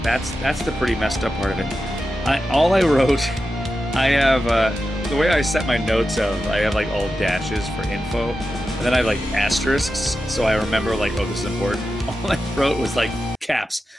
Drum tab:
CC |x---------------|----------------|----------------|----------------|
RD |--x-x-x-x-x-x-x-|x-x-x-x-x-x-x-x-|x-x-x-x-x-x-x-x-|x-x-x-x-x-x-----|
HH |----------------|----------------|----------------|----------------|
SD |----o-------oo--|----o-------o---|----o-------oo--|----o-------oooo|
BD |o-----o-o-o-----|o-----o-o-o-----|o-----o-o-o-----|o-----o-o-o-----|

CC |x---------------|----------------|
RD |----------------|----------------|
HH |--o-o-o-o-o-o-o-|o-o---o-o-o-o-o-|
SD |----o-------o-o-|----o----o--o---|
BD |o-----o-o-------|o-----o-o-------|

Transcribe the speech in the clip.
That's that's the pretty messed up part of it. I all I wrote. I have uh, the way I set my notes of I have like all dashes for info, and then I have like asterisks, so I remember like oh this is important. All I wrote was like caps.